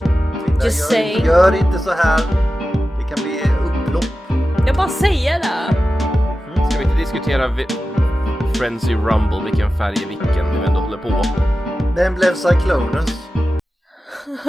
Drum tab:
SD |------o----r---o|------o----ro---|------o---or---o|------o----ro---|
BD |o--o----o--o----|o--o----o--o----|o--o----o--o--o-|o--o----o--o----|

SD |------o----r---o|------o----ro---|
BD |o--o----o--o----|o--o----o--o----|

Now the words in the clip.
Linda, Just gör, saying. gör inte så här. Det kan bli upplopp. Jag bara säger det! Mhm. Ska vi inte diskutera vi- Frenzy Rumble, vilken färg är vilken, när vi ändå håller på? Vem blev Cyclonus?